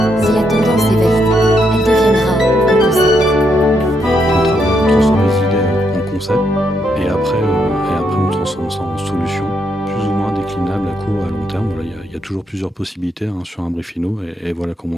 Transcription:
Already playing: double bass section A1, cello section A2, bassoon A3, viola section C4 E4, violin section A4 C5, french horn section A4, clarinet C5, flute E5
0.22 double bass section E1, cello section E2, bassoon G#3, viola section B3, cor anglais E4, violin section G#4 D5 E6, french horn section G#4, clarinet B4, flute E5
0.50 cor anglais D4, violin section D6
0.64 cor anglais B3, violin section B5
0.77 double bass section A1, cello section A2, viola section A3, bassoon A3, cor anglais C4, french horn section A4, violin section A4 E5 C6, clarinet A4, flute E5
1.05 cor anglais B3, violin section B5
1.31 cor anglais F#4, violin section F#6
1.58 cor anglais E4, violin section E6
1.85 double bass section C2, cello section C2, bassoon A3, viola section C4 E4, clarinet A4, cor anglais A4, violin section C5 E5 A6, flute E5
1.99 viola section A3 C4, violin section A4 C5
2.13 viola section C4 E4, cor anglais A4, violin section C5 E5 A6
2.26 viola section A3 C4, violin section A4 C5
2.40 viola section C4 E4, french horn section G4, cor anglais B4, violin section C5 E5 B6
2.53 viola section A3 C4, violin section A4 C5
2.66 viola section C4 E4, cor anglais A4, violin section C5 E5 A6
2.80 viola section A3 C4, cor anglais G4, violin section A4 C5 G6
2.93 cello section D2, double bass section D2, viola section F#3 F#4, bassoon A3, french horn section F#4, violin section F#4 D5 F#6, cor anglais F#4, clarinet A4, flute D5
3.07 viola section A3 D4, violin section A4 F#5
3.20 viola section F#3 F#4, cor anglais D4, violin section F#4 D5 D6
3.34 viola section A3 D4, violin section A4 F#5
3.48 viola section F#3 F#4, violin section F#4 D5, french horn section A4
3.62 viola section A3 D4, violin section A4 F#5
3.76 viola section F#3 F#4, violin section F#4 D5
3.89 viola section A3 D4, violin section A4 F#5
4.02 double bass section E1, cello section E2, viola section E3 E4, bassoon B3, cor anglais B3, violin section G4 G5 B5, french horn section G4, clarinet G4, flute E5
4.31 cor anglais E4, violin section E6
4.58 cello section D2, double bass section D2, viola section A3 F#4, bassoon A3, cor anglais D4, clarinet F#4, violin section A4 D5 D6, french horn section A4, flute D5
4.86 cor anglais B3, violin section B5
5.01 cor anglais A3, violin section A5
5.14 double bass section G1, cello section G2, viola section G3 G4, cor anglais G3, bassoon B3, clarinet G4, violin section B4 D5 G5, french horn section B4, flute D5
6.28 double bass section G1, cello section G2, violin section B3 G4 D5, viola section D4, cor anglais B4
6.43 violin section D4
6.56 violin section G4, cor anglais D5
6.71 violin section B4
6.84 cello section D2, double bass section D2, viola section E4, violin section G4, cor anglais C5
6.98 violin section D4
7.12 violin section B3, cor anglais B4
7.26 violin section D4
7.40 double bass section G1, cello section G2, violin section D4 F#4, viola section D4, cor anglais A4
7.55 violin section F#4
7.69 cor anglais G4, violin section A4
7.83 violin section C5
7.98 double bass section G1, cello section G2, viola section C4, cor anglais F#4, violin section A4
8.13 violin section F#4
8.28 violin section D4, cor anglais A4
8.43 violin section F#4, cor anglais C5
8.58 double bass section G1, cello section G2, viola section D4, violin section G4 B4, cor anglais G4

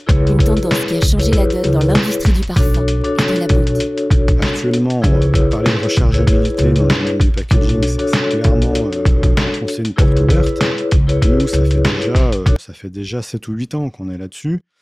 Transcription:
0.06 upright bass C#2, vibraphone E4 G#4 B4 C#5, kick, closed hi-hat
0.27 closed hi-hat
0.39 vibraphone E4 G#4 B4 C#5, kick, closed hi-hat
0.57 closed hi-hat
0.71 snare, closed hi-hat
0.88 closed hi-hat
1.02 upright bass C#2, kick, closed hi-hat
1.17 vibraphone E4 G#4 B4 C#5, closed hi-hat
1.32 vibraphone E4 G#4 B4 C#5, kick, closed hi-hat
1.50 closed hi-hat
1.63 upright bass C#2, closed hi-hat
1.81 closed hi-hat
1.95 snare, closed hi-hat
2.12 closed hi-hat
2.25 kick, snare, closed hi-hat
2.43 closed hi-hat
2.56 upright bass B1, vibraphone D4 F#4 A4 C#5, kick, closed hi-hat
2.74 closed hi-hat
2.88 closed hi-hat
3.04 vibraphone D4 F#4 A4 C#5, closed hi-hat
3.18 vibraphone D4 F#4 A4 C#5, snare, closed hi-hat
3.36 closed hi-hat
3.49 upright bass B1, kick, closed hi-hat
3.67 closed hi-hat
3.80 closed hi-hat
3.98 closed hi-hat
4.10 upright bass B1, kick, closed hi-hat
4.28 kick, closed hi-hat
4.42 snare, closed hi-hat
4.59 closed hi-hat
4.73 closed hi-hat
4.90 closed hi-hat
5.01 upright bass C#2, vibraphone E4 G#4 B4 C#5, kick, closed hi-hat
5.22 closed hi-hat
5.34 vibraphone E4 G#4 B4 C#5, kick, closed hi-hat
5.52 closed hi-hat
5.66 snare, closed hi-hat
5.83 closed hi-hat
5.96 upright bass C#2, kick, closed hi-hat
6.12 vibraphone E4 G#4 B4 C#5, closed hi-hat
6.27 vibraphone E4 G#4 B4 C#5, kick, closed hi-hat
6.45 closed hi-hat
6.58 upright bass C#2, closed hi-hat
6.76 closed hi-hat
6.90 snare, closed hi-hat
7.07 closed hi-hat
7.20 kick, closed hi-hat
7.37 closed hi-hat
7.51 upright bass B1, vibraphone D4 F#4 A4 C#5, kick, closed hi-hat
7.69 closed hi-hat
7.83 closed hi-hat
7.98 vibraphone D4 F#4 A4 C#5, closed hi-hat
8.12 vibraphone D4 F#4 A4 C#5, snare, closed hi-hat
8.31 closed hi-hat
8.44 upright bass B1, kick, closed hi-hat
8.62 closed hi-hat
8.75 closed hi-hat
8.92 closed hi-hat
9.05 upright bass B1, kick, closed hi-hat
9.23 kick, closed hi-hat
9.37 snare, closed hi-hat
9.54 closed hi-hat
9.68 closed hi-hat
9.85 closed hi-hat
9.96 upright bass C#2, vibraphone E4 G#4 B4 C#5, kick, closed hi-hat
10.17 closed hi-hat
10.28 vibraphone E4 G#4 B4 C#5, kick, closed hi-hat
10.46 closed hi-hat
10.61 snare, closed hi-hat
10.78 closed hi-hat
10.91 upright bass C#2, kick, closed hi-hat
11.07 vibraphone E4 G#4 B4 C#5, closed hi-hat
11.22 vibraphone E4 G#4 B4 C#5, kick, closed hi-hat
11.40 closed hi-hat
11.53 upright bass C#2, closed hi-hat
11.71 closed hi-hat
11.85 snare, closed hi-hat
12.02 closed hi-hat
12.15 kick, snare, closed hi-hat
12.32 closed hi-hat
12.46 upright bass B1, vibraphone D4 F#4 A4 C#5, kick, closed hi-hat

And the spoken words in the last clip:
une tendance qui a changé la donne dans l'industrie du parfum et de la beauté. Actuellement, euh, parler de rechargeabilité dans le domaine du packaging, c'est clairement euh, enfoncer une porte ouverte. Nous, ça fait déjà, euh, ça fait déjà 7 ou 8 ans qu'on est là-dessus.